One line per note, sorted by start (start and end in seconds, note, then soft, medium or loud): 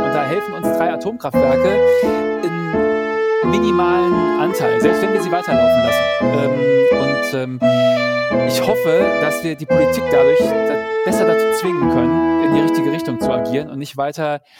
0.00 0.28 G#3 medium
0.00 0.29 B3 medium
0.00 0.29 E4 medium
0.00 0.99 G#4 medium
0.00 1.00 G#4 medium
0.63 0.98 G#3 medium
0.63 0.99 B3 medium
0.63 0.99 E4 medium
1.34 1.86 E2 medium
1.34 1.69 C5 medium
1.34 1.71 C5 medium
1.68 2.04 B4 medium
2.03 2.38 A3 medium
2.03 2.39 D4 medium
2.03 2.39 F4 medium
2.03 2.37 A4 medium
2.03 2.38 A4 medium
2.38 2.74 G#4 medium
2.38 2.76 G#4 medium
2.72 3.08 A3 medium
2.72 3.09 D4 medium
2.72 3.09 F4 medium
2.72 3.44 A4 medium
2.72 3.46 A4 medium
3.43 3.95 E2 medium
3.43 4.12 F4 medium
3.43 4.52 F4 medium
4.12 4.47 A3 medium
4.12 4.48 D4 soft
4.12 4.48 F4 medium
4.12 4.45 G#4 medium
4.47 4.60 A4 medium
4.47 4.54 A4 medium
4.52 4.64 B4 medium
4.61 4.81 A4 medium
4.61 4.82 A4 medium
4.81 5.17 A3 medium
4.81 5.17 D4 medium
4.81 5.18 F4 medium
4.81 4.90 A4 medium
4.81 5.19 A4 medium
4.89 4.96 G#4 medium
4.94 5.17 A4 medium
5.15 5.52 G#4 medium
5.15 5.21 G#4 medium
5.20 5.33 F4 medium
5.32 5.51 G#4 medium
5.51 6.03 E2 medium
5.51 6.20 E5 medium
5.51 5.84 E5 loud
5.87 6.20 D5 medium
6.20 6.57 B2 medium
6.20 6.56 G#3 medium
6.20 6.57 E4 medium
6.20 6.54 C5 medium
6.20 6.58 C5 medium
6.55 6.92 B4 medium
6.55 6.94 B4 medium
6.90 7.26 G#3 medium
6.90 7.26 B3 medium
6.90 7.27 E4 medium
6.90 7.26 D5 medium
6.90 7.27 D5 loud
7.61 8.13 B2 medium
7.61 7.98 E5 loud
7.61 7.98 E5 medium
7.96 8.32 D5 medium
7.96 8.35 D5 medium
8.30 8.66 B2 soft
8.30 8.66 G#3 medium
8.30 8.66 E4 medium
8.30 8.41 C5 medium
8.30 8.65 C5 medium
8.39 8.47 D5 medium
8.46 8.69 C5 medium
8.66 9.02 B4 medium
8.66 9.01 B4 medium
8.99 9.35 G#3 medium
8.99 9.36 B3 medium
8.99 9.36 E4 medium
8.99 9.36 D5 medium
8.99 9.34 D5 medium
9.69 10.23 E2 medium
9.69 9.98 C5 loud
9.69 10.08 C5 medium
9.98 10.08 C5 medium
10.07 10.44 B4 medium
10.07 10.41 B4 loud
10.40 10.75 A3 medium
10.40 10.76 C4 medium
10.40 10.76 E4 medium
10.40 11.12 A4 medium
10.40 11.08 A4 medium
11.10 11.45 A3 medium
11.10 11.46 C4 medium
11.10 11.46 E4 medium
11.10 11.66 A4 medium
11.65 11.84 F4 medium
11.82 12.33 E2 medium
11.82 13.56 E4 medium
11.82 13.57 E4 medium
12.51 12.86 G#3 medium
12.51 12.86 B3 soft
12.51 12.86 E4 medium
13.21 13.56 G#3 medium
13.21 13.56 B3 medium
13.21 13.57 E4 medium